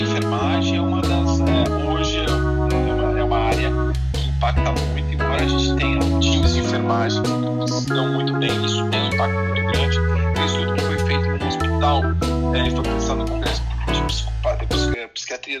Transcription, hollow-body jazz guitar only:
0.00 0.17 A3 medium
0.00 0.18 C#4 medium
0.00 0.18 G#4 medium
0.00 0.18 B4 medium
1.47 1.64 D#3 medium
1.47 1.64 A3 medium
1.47 1.64 C#4 medium
1.47 1.64 F#4 medium
2.71 3.48 F#3 medium
2.71 3.49 C4 medium
4.56 5.15 G#3 medium
4.56 5.15 B3 medium
4.56 5.15 E4 medium
5.19 5.36 G#3 medium
5.19 5.37 B3 medium
5.19 5.37 E4 medium
6.64 7.02 F#3 medium
6.64 7.02 B3 medium
6.64 7.02 D#4 medium
8.92 9.09 F#3 medium
8.92 9.09 B3 medium
8.92 9.10 E4 medium
8.92 9.10 A4 medium
10.35 10.74 F#3 medium
10.35 10.74 B3 medium
10.35 10.74 E4 medium
10.35 10.75 A4 medium
11.40 11.58 E3 medium
11.40 11.58 B3 medium
11.40 11.58 D4 medium
11.40 11.59 G4 medium
12.84 13.23 G3 medium
12.84 13.23 A#3 medium
12.84 13.23 C#4 medium
13.87 14.06 D3 medium
13.87 14.06 F#3 medium
13.87 14.06 B3 medium
13.87 14.06 E4 medium

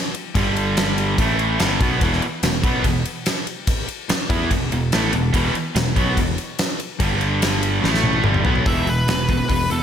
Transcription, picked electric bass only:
0.35 1.14 G1 loud
1.18 1.57 A1 medium
1.61 1.80 G1 medium
1.80 2.00 B1 loud
2.01 2.21 E1 loud
2.43 2.62 E1 medium
2.63 2.83 B1 medium
2.84 3.04 E1 medium
4.10 muted picked electric bass stroke soft
4.30 4.49 E2 loud
4.51 4.70 E1 medium
4.72 4.91 E1 medium
4.93 5.12 A1 medium
5.14 5.33 E1 medium
5.34 5.53 E1 loud
5.54 muted picked electric bass stroke soft
5.76 5.95 E1 medium
5.96 6.16 B1 medium
6.17 6.36 E1 medium
7.00 7.79 G1 loud
7.84 8.22 A1 medium
8.24 8.43 G1 medium
8.44 8.64 B1 loud
8.66 8.82 E1 medium
8.85 9.02 E1 medium
9.07 9.40 E1 medium
9.50 9.66 E1 medium
9.70 9.83 E1 medium

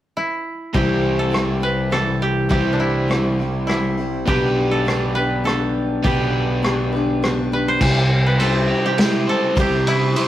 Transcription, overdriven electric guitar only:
0.74 2.48 C3 medium
0.74 2.50 G3 medium
0.74 2.50 C4 medium
0.74 2.49 E4 medium
0.74 2.52 G4 medium
0.74 2.50 C5 medium
2.50 4.25 C3 medium
2.50 6.00 G3 medium
2.50 4.25 C4 medium
2.50 4.26 E4 medium
2.50 4.27 G4 medium
2.50 4.26 C5 medium
4.26 6.01 B3 medium
4.26 6.02 D4 medium
4.26 6.04 G4 medium
4.26 6.02 B4 medium
6.03 7.78 B3 medium
6.03 7.78 D4 medium
6.03 7.79 G4 medium
6.03 7.79 B4 medium
7.81 9.27 C3 medium
8.39 9.26 C5 medium
8.68 10.27 G4 medium
8.98 10.27 E4 medium
9.27 10.15 C5 medium
9.57 10.27 C3 medium
10.16 10.27 C5 medium

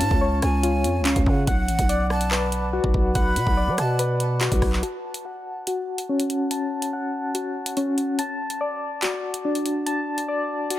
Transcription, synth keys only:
0.00 1.04 C#4 loud
0.00 0.62 F4 medium
0.00 0.20 C#5 medium
0.00 0.63 F5 medium
0.21 1.47 C#5 medium
0.63 1.47 F4 medium
1.05 1.47 C#4 medium
1.48 3.14 F#5 medium
1.89 3.56 D5 medium
2.31 3.98 B4 medium
2.73 4.40 F#4 loud
3.15 4.83 F#5 loud
3.57 4.83 D5 medium
3.99 4.83 B4 medium
4.41 4.83 F#4 loud
4.83 6.50 A5 loud
5.25 6.92 F#5 medium
5.67 7.33 F#4 medium
6.09 7.76 C#4 medium
6.51 8.18 A5 medium
6.93 8.19 F#5 medium
7.34 8.19 F#4 medium
7.77 8.19 C#4 medium
8.19 9.85 A5 medium
8.61 10.27 D5 medium
9.02 10.69 F#4 medium
9.45 10.79 D4 medium
9.86 10.79 A5 medium
10.28 10.79 D5 medium
10.70 10.79 F#4 medium

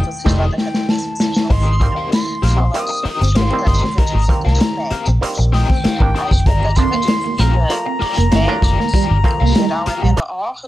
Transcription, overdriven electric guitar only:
0.25 0.47 D#4 medium
0.25 0.47 G4 medium
0.25 0.48 A4 medium
0.25 0.48 D#5 loud
1.50 1.72 C4 medium
1.50 1.73 G4 medium
1.50 1.73 A#4 medium
1.50 1.74 D#5 medium
1.80 muted overdriven electric guitar stroke soft
1.96 2.09 C4 soft
1.96 2.10 G4 medium
1.96 2.10 A#4 medium
1.96 2.12 F5 medium
2.10 muted overdriven electric guitar stroke soft
2.42 2.61 C4 medium
2.42 2.58 G4 medium
2.42 2.58 A#4 medium
2.42 2.58 F5 medium
2.58 muted overdriven electric guitar stroke soft
2.74 muted overdriven electric guitar stroke soft
2.89 muted overdriven electric guitar stroke soft
3.03 3.27 C4 medium
3.03 3.22 G4 medium
3.03 3.21 A#4 medium
3.03 3.20 D#5 medium
3.22 muted overdriven electric guitar stroke soft
3.35 3.58 C4 medium
3.35 3.52 G4 medium
3.35 3.51 A#4 medium
3.35 3.51 F5 medium
3.51 muted overdriven electric guitar stroke medium
3.65 3.84 C4 medium
3.65 3.83 G4 medium
3.65 3.83 A#4 medium
3.65 3.82 D#5 medium
3.83 muted overdriven electric guitar stroke soft
3.98 4.21 C4 medium
3.98 4.21 G4 medium
3.98 4.21 A#4 medium
3.98 4.22 D#5 loud
4.29 muted overdriven electric guitar stroke soft
4.45 4.59 C4 soft
4.45 4.60 G4 soft
4.45 4.60 A#4 medium
4.45 4.61 F5 medium
4.60 muted overdriven electric guitar stroke soft
4.91 5.09 C4 medium
4.91 5.07 G4 medium
4.91 5.07 A#4 medium
4.91 5.07 F5 medium
5.07 muted overdriven electric guitar stroke soft
5.22 muted overdriven electric guitar stroke soft
5.37 muted overdriven electric guitar stroke medium
5.52 5.75 C4 medium
5.52 5.69 G4 medium
5.52 5.68 A#4 medium
5.52 5.67 D#5 medium
5.69 muted overdriven electric guitar stroke soft
5.84 6.06 C4 medium
5.84 6.02 G4 medium
5.84 6.01 A#4 medium
5.84 6.01 F5 medium
6.02 muted overdriven electric guitar stroke medium
6.15 6.33 C4 medium
6.15 6.33 G4 medium
6.15 6.31 A#4 medium
6.15 6.31 D#5 medium
6.32 muted overdriven electric guitar stroke soft
6.47 6.69 A#3 medium
6.47 6.69 F4 medium
6.47 6.69 G4 medium
6.47 6.70 D5 medium
6.78 muted overdriven electric guitar stroke soft
6.93 7.07 A#3 medium
6.93 7.08 F4 soft
6.93 7.08 G4 medium
6.93 7.09 F5 medium
7.08 muted overdriven electric guitar stroke medium
7.39 7.57 A#3 medium
7.39 7.55 F4 medium
7.39 7.55 G4 medium
7.39 7.55 F5 medium
7.55 muted overdriven electric guitar stroke soft
7.69 muted overdriven electric guitar stroke soft
7.86 muted overdriven electric guitar stroke soft
7.99 8.22 A#3 medium
7.99 8.18 F4 medium
7.99 8.17 G4 loud
7.99 8.16 D5 medium
8.18 muted overdriven electric guitar stroke soft
8.31 8.54 A#3 medium
8.31 8.49 F4 medium
8.31 8.48 G4 medium
8.31 8.48 F5 medium
8.49 muted overdriven electric guitar stroke medium
8.62 8.80 A#3 medium
8.62 8.79 F4 medium
8.62 8.79 G4 medium
8.62 8.79 D5 medium
8.80 muted overdriven electric guitar stroke soft
8.93 9.15 A#3 medium
8.93 9.16 F4 medium
8.93 9.16 G4 loud
8.93 9.16 D5 medium
9.24 muted overdriven electric guitar stroke soft
9.40 9.53 A#3 medium
9.40 9.54 F4 medium
9.40 9.54 G4 medium
9.40 9.56 F5 medium
9.54 muted overdriven electric guitar stroke soft
9.86 10.04 A#3 medium
9.86 10.03 F4 medium
9.86 10.03 G4 medium
9.86 10.02 F5 medium
10.03 muted overdriven electric guitar stroke soft
10.17 muted overdriven electric guitar stroke soft

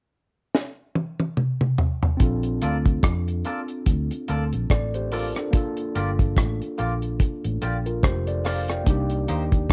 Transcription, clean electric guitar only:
2.62 2.76 A#3 medium
2.62 2.76 F4 medium
2.62 2.76 A4 medium
2.62 2.77 D5 medium
3.45 3.59 A#3 medium
3.45 3.59 F4 medium
3.45 3.60 A4 medium
3.45 3.60 D5 medium
4.29 4.42 A#3 medium
4.29 4.43 F4 medium
4.29 4.43 A4 medium
4.29 4.43 D5 medium
5.12 5.26 A#3 medium
5.12 5.26 F4 medium
5.12 5.26 A4 medium
5.12 5.27 D5 medium
5.36 muted clean electric guitar stroke soft
5.95 6.09 A#3 medium
5.95 6.09 F4 medium
5.95 6.10 G4 medium
5.95 6.10 D5 medium
6.78 6.92 A#3 medium
6.78 6.93 F4 medium
6.78 6.93 G4 medium
6.78 6.93 D5 medium
7.62 7.76 A#3 medium
7.62 7.76 F4 medium
7.62 7.76 G4 medium
7.62 7.76 D5 medium
8.45 8.59 A#3 medium
8.45 8.59 F4 medium
8.45 8.60 G4 medium
8.45 8.60 D5 medium
8.69 muted clean electric guitar stroke soft
9.28 9.42 A#3 medium
9.28 9.43 D#4 medium
9.28 9.43 G4 medium
9.28 9.43 C5 medium

